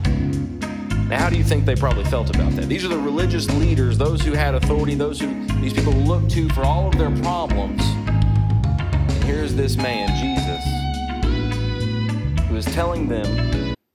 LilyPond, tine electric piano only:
\new Staff \with { instrumentName = "Tine electric piano" } { \time 4/4 \key des \mixolydian \tempo 4 = 105 << { r1 | r1 | r1 | r4. bes''8 aes''4 f''16 ees''16 des''8 |
r1 | r1 | } \\ { <aes ces' des' ees' f'>8 r8 <aes ces' des' ees' f'>4. r4. | <aes ces' des' ees' f'>8 r8 <aes ces' des' ees' aes'>4. r4. | <aes ces' des' ees' aes'>8 r8 <aes ces' des' ees' aes'>4. r4. | <aes ces' des' ees' f'>8 r8 <aes ces' des' ees' f'>4. r4. |
<aes bes ces' ees' ges'>4. r4 <aes bes ces' ees' aes'>4 <g b d' e' fis'>8~ | <g b d' e' fis'>4 r4. <g b d' e' fis'>4 <ges a des' fes' aes'>8 | } >> }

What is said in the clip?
Now, how do you think they probably felt about that? These are the religious leaders, those who had authority, those who these people looked to for all of their problems. And here's this man, Jesus, who is telling them